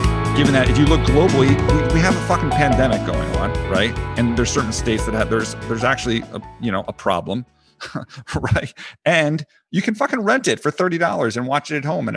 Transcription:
Already playing: A3 C#4 C#6
0.03 A1 F#3 A3 C#4 E4 F#4 G#4, kick, closed hi-hat
0.24 A1 C#4 E4 F#4, closed hi-hat
0.34 F#4 A4
0.45 A1 A3 C#4 E4 F#4 B4, snare, closed hi-hat
0.65 G#1 C#4 E4 F#4 A4, kick, closed hi-hat
0.86 A1 A3 C#4 E4 F#4 B4, kick, closed hi-hat
1.07 A1 C#4 E4 F#4 A4, kick, closed hi-hat
1.27 A1 A3 C#4 E4 F#4, snare
1.38 high tom
1.47 A1 C#4 D4 E4 F#4, mid tom
1.59 floor tom
1.68 A1 A3 B3 C#4 E4 A4 B4, kick, closed hi-hat
1.90 A1 C#4 E4 B4, kick, closed hi-hat
2.00 G#4 B4
2.10 A1 A3 C#4 E4 A4 B4 C#5, snare, closed hi-hat
2.31 G#1 C#4 E4 F#4 A4 B4, closed hi-hat
2.51 A1 A3 C#4 E4 B4 F#5, closed hi-hat
2.71 A1 C#4 E4 F#4 A4 B4 E5, kick, closed hi-hat
2.92 A1 A3 C#4 E4 B4 E5, snare, closed hi-hat
3.13 A1 C#4 D4 E4 F#4 B4 C#5, kick, open hi-hat
3.33 E1 E3 B3 D4 E4 F#4 G#4 B4, kick, closed hi-hat
3.54 E1 D4 G#4 B4, kick, closed hi-hat
3.65 F#4 A4
3.74 E1 E3 D4 G#4 B4, snare, closed hi-hat
3.96 F#1 D4 F#4 G#4 A4 B4, kick, closed hi-hat
4.16 E1 E3 D4 G#4 B4, closed hi-hat
4.36 E1 D4 E4 G#4 B4, kick, closed hi-hat
4.57 E1 E3 B3 D4 E4 G#4 B4, snare, closed hi-hat
4.78 E1 D4 F#4 G#4 B4, kick, open hi-hat
4.98 A1 A3 B3 C#4 E4 A4 B4, kick, closed hi-hat
5.19 A1 C#4 E4 B4, kick, closed hi-hat
5.30 G#4 B4
5.39 A1 A3 C#4 E4 A4 B4 C#5, snare, closed hi-hat
5.60 G#1 C#4 E4 F#4 A4 B4, snare, closed hi-hat
5.81 A1 A3 C#4 E4 B4 F#5, closed hi-hat
6.02 A1 C#4 E4 F#4 A4 B4, kick, closed hi-hat
6.22 A1 A3 C#4 E4 B4 E5, snare, closed hi-hat
6.42 A1 C#4 D4 F#4 B4 A5, kick, open hi-hat
6.46 E4
6.63 D2 D3 F#3 A3 D4 E4 F#4 G#4 C#5 F#5, kick, closed hi-hat
6.84 D2 A3 D4 F#4 C#5, kick, closed hi-hat
6.95 F#4 A4
7.04 D2 A3 D4 F#4 B4 C#5, snare, closed hi-hat
7.25 C#2 A3 D4 F#4 A4 C#5, kick, closed hi-hat
7.46 D2 D3 F#3 A3 D4 F#4 B4 C#5, snare
7.66 D2 A3 D4 F#4 A4 C#5, snare
7.78 snare
7.87 D2 A3 C#4 D4 E4 F#4 C#5, snare
8.08 D2 A3 D4 F#4 C#5, snare
8.19 snare

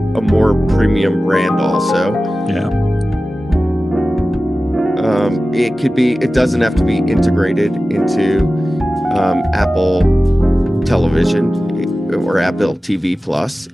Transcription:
Already playing: G#1 F3 G#3 C4 D#4 G#4 G5
0.26 F1 F3 G#3 C4
0.31 D#4 G4
0.67 G1 F3 G#3 C4 D#4
0.73 A#4
1.33 D#5 C6
1.49 F3 G#3 C4 G5 D#6
1.54 D#4 G#4
1.62 A#4
1.73 D#5 C6
1.89 C5 G#5
2.15 G#4 F5
2.71 G#1
3.12 D2
3.50 D#2 D#3 F3 A#3 C#4 D#4 F5
3.55 F#4
3.91 A#3 C#4 F4
3.95 D#4 F#4
4.18 F2
4.33 C#2
4.74 A#3 C#4 D#4 F4
4.79 F4
4.86 F#4
6.36 F2
6.75 D#2 F3 A#3 C#4
6.80 D#4 F#4
7.14 F2 F3 A#3 C#4 D#4
7.19 F4
7.96 A#3 C#4 D#4 F4
8.02 F#4
8.39 D#3
8.80 D#2 G#5
9.05 F#5
9.20 F5
9.44 D#2
9.60 E2 D#5
9.99 F1 F3 G#3 C4 D#4 F4 G#4
10.03 D#4 G4
10.39 F3 G#3 C4 D#4
10.45 F4
10.66 G#1
10.82 F1
11.21 F3 G#3 C4
11.25 D#4 G#4

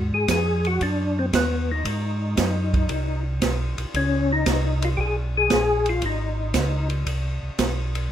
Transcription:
Already playing: D#2 G#2
0.14 G#4
0.28 F2 G#4, kick, snare, hi-hat pedal, ride
0.65 F#4, ride
0.81 F#2 D4, kick, ride
1.19 C4
1.33 D#2 B3, kick, snare, hi-hat pedal, ride
1.72 D#4
1.85 G#2, kick, ride
2.37 F#2, kick, snare, hi-hat pedal, ride
2.74 kick, ride
2.89 C2, kick, ride
3.42 B1, kick, snare, hi-hat pedal, ride
3.78 B1, ride
3.94 C#2 C#4, kick, ride
4.33 D#4
4.46 C2, kick, snare, hi-hat pedal, ride
4.82 F4, ride
4.97 B1 G4 G#4, kick
5.37 G#4
5.50 A#1, kick, snare, hi-hat pedal, ride
5.86 F4, ride
6.02 G#1, kick, ride
6.06 D#4
6.54 C#2, kick, snare, hi-hat pedal, ride
6.90 ride
7.06 C2, kick, ride
7.43 C2
7.59 B1, kick, snare, hi-hat pedal, ride
7.95 ride

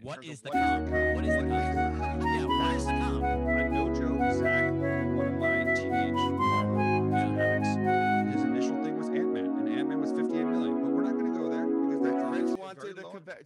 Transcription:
0.53 D#2 D#3 A#3 C#4 D#4 F#4 C#5 F#5
0.91 D#5
1.27 D#5
1.51 F#5
1.75 F#5
2.00 G#5
2.24 A#5
2.48 C#2 C#3 B3 C#4 E4 G#4 B4 B5
2.86 G#5
3.22 F#5
3.46 E5
3.70 G#5
4.19 F#2 B3 C#4 E4 F#4 F#5
4.44 E5
4.81 C#5
5.17 C#5
5.41 E5
5.66 E5
5.90 F#5
6.14 B5
6.38 G#2 D#3 G#3 C4 D#4 F#4 C5 C6
6.76 G#5
7.12 F#5
7.36 D#5
7.61 G#5
7.85 F#5
8.33 A#3 C#4 D#4 F#4
10.29 B3 C#4 E4 G#4
11.99 B3 C#4 E4 F#4

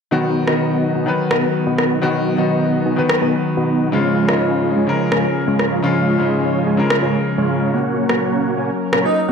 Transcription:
0.11 D#3 F#3 B3 D#4 F#4 D#5 F#5
0.47 D#3 F#3 B3 D#4 F#4 D#5 F#5, cross-stick
0.95 B3 D#4 F#4 D#5 G#5
1.06 D#3 F#3 B3 B4
1.31 B3 D#4 F#4 D#5 G#5, cross-stick
1.67 B3 D#4 F#4 D#5 F#5
1.78 cross-stick
2.02 D#3 F#3 B3 D#4 F#4 D#5 F#5
2.37 D#3 F#3 B3 D#4 F#4 D#5 F#5
2.86 B3 D#4 F#4 D#5 G#5
2.96 D#3 F#3 B3 B4
3.09 cross-stick
3.21 B3 D#4 F#4 D#5 G#5
3.57 B3 D#4 F#4 D#5 F#5
3.92 C#3 F3 G#3 C#4 F4 G#4 C#5 F5
4.28 C#3 F3 G#3 C#4 D#4 F4 C#5 F5, cross-stick
4.76 G#3 C#4 F4 C#5 G#5
4.87 C#3 F3 G#3 A#4
5.12 G#3 C#4 F4 C#5 G#5, cross-stick
5.47 G#3 C#4 F4 C#5 F5
5.59 cross-stick
5.82 C#3 F3 G#3 C#4 F4 C#5 F5
6.18 C#3 F3 G#3 C#4 D#4 F4 C#5 F5
6.67 G#3 C#4 F4 C#5 G#5
6.77 C#3 F3 G#3 A#4
6.90 cross-stick
7.02 G#3 C#4 F4 C#5 G#5
7.38 G#3 C#4 F4 C#5 F5
7.74 F#3 A#3 C#4 F#4 A#4 C#5 F#5
8.09 A#3 C#4 F#4 C#5 F#5, cross-stick
8.57 A#3 C#4 F#4 C#5 G#5
8.93 A#3 C#4 F#4 C#5 G#5, cross-stick
9.05 D#5
9.28 A#3 C#4 F#4 C#5 F#5

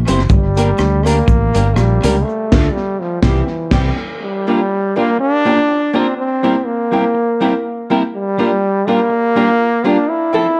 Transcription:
0.07 F#1 F#2 C4 E4 G4 C5, closed hi-hat, cabasa
0.19 cross-stick
0.29 G1 G2 G3, kick, cabasa
0.56 A#3 D4 G4 A#4, closed hi-hat, cabasa
0.78 D2 D3, cross-stick, cabasa
1.05 A#3 D4 G4 A#4, closed hi-hat, cabasa
1.28 A1 A2, muted clean electric guitar stroke, kick, cabasa
1.54 G1 G2 A#3 D4 G4 A#4, closed hi-hat, cabasa
1.76 A#1 A#2 G3 G4 A#4, cross-stick, cabasa
2.03 C#2 C#3 A#3 D4 G4 A#4, closed hi-hat, cabasa
2.24 A3
2.52 D2 A3 D4 F4 A4, kick, snare, crash
2.73 G3
3.00 F3
3.22 C2 E3 G3 C4 E4 G4, kick, snare
3.71 C2 G3 C4 E4 G4, kick, snare, crash
4.22 G3
4.47 A#3 D4 F4 G4 A#4
4.96 A#3 D4 F4 G4 A#4
5.18 D4, muted clean electric guitar stroke
5.45 A#3 D4 F4 G4 A#4
5.67 F4 G4
5.93 A#3 C4 D4 F4 G4 A#4
6.17 C4
6.43 G3 A#3 C4 E4 G4 A#4
6.66 A#3
6.91 G3 A#3 C4 E4 G4 A#4
7.14 muted clean electric guitar stroke
7.40 G3 A#3 C4 E4 G4 A#4
7.90 G3 A#3 C4 E4 G4 A#4
8.13 G3
8.38 G3 A#3 D4 F4 G4 A#4
8.87 G3 A#3 D4 F4 G4 A#4
9.09 muted clean electric guitar stroke
9.35 G3 A#3 D4 F4 G4 A#4
9.58 F4 G4
9.84 G3 A#3 D4 F4 G4 A#4
10.10 E4
10.33 F3 C4 E4 F4 A4

